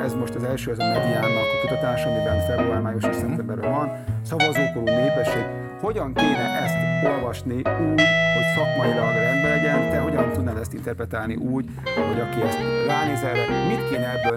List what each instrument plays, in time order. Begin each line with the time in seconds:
Already playing: upright piano A#3 D#4 G#4 C#5
0.05 upright bass G#1
0.50 upright bass A#1
0.79 bass clarinet F3, soprano saxophone F5, muted upright bass stroke
0.94 upright bass C2, bass clarinet D#3, upright piano G#3 C#4 F#4 C5, soprano saxophone D#5
1.22 bass clarinet C#3, soprano saxophone C#5
1.40 upright bass C#2
1.65 bass clarinet D#3, soprano saxophone D#5
1.85 upright bass D#2
2.29 upright bass F2
2.58 upright piano C4 F4 A#4 D#5
2.73 upright bass G#2
3.03 upright piano C4 F4 A#4 D#5
3.18 upright bass A#2
3.63 upright bass B2, upright piano D#4 G#4 C#5 E5
4.07 upright bass A2
4.39 bass clarinet F#3, soprano saxophone F#5
4.53 upright bass E2, bass clarinet E3, soprano saxophone E5
4.86 bass clarinet D#3, soprano saxophone D#5
4.96 upright bass C#2
5.11 upright bass B1
5.26 upright bass A1, bass clarinet B2, upright piano C#4 F#4 B4 D#5
5.31 soprano saxophone B4
5.41 upright bass B1
5.71 muted upright bass stroke
5.86 upright bass A1
6.16 bass clarinet G#3, upright piano B3 E4 A4 C#5, soprano saxophone G#5
6.31 upright bass C#2, bass clarinet F#3
6.35 soprano saxophone F#5
6.63 bass clarinet E3, soprano saxophone E5
6.75 upright bass B1
7.04 bass clarinet C#3, upright piano C#4 F#4 B4 D#5, muted upright bass stroke
7.09 soprano saxophone C#5
7.20 upright bass F#1
7.65 upright bass G#1, upright piano C#4 F#4 B4 D#5
7.97 bass clarinet E3, soprano saxophone E5
8.10 upright bass A1
8.39 muted upright bass stroke
8.54 upright bass B1, bass clarinet D#3
8.60 soprano saxophone D#5
8.83 upright piano A#3 D#4 G#4 C5
8.99 upright bass C2, bass clarinet E3, soprano saxophone E5
9.28 muted upright bass stroke
9.43 upright bass D#2
9.73 upright piano A#3 E4 G#4 C5, muted upright bass stroke
9.88 upright bass E2
10.18 upright piano A#3 D#4 G#4 D#5
10.33 upright bass F#2
10.48 upright bass E2
10.63 upright bass C2
10.79 upright bass F2
11.23 upright bass D#2
11.68 upright bass C2
11.83 upright bass A#1, soprano saxophone C5
11.96 upright bass F1, upright piano A#3 D#4 G#4 C#5
12.01 soprano saxophone G#4
12.13 upright bass C#2, soprano saxophone F4
12.27 upright bass C2
12.42 upright bass A#1, upright piano A#3 D#4 G#4 C#5, soprano saxophone G4
12.57 upright bass C2
12.61 soprano saxophone A#4
12.89 soprano saxophone G4
13.03 upright bass A#1
13.07 soprano saxophone F4
13.35 soprano saxophone G#4
13.47 upright bass C2, upright piano G3 C4 F4 A#4
13.52 soprano saxophone G4
13.79 soprano saxophone A#4
13.92 upright bass D#2, soprano saxophone D#5
14.24 soprano saxophone G5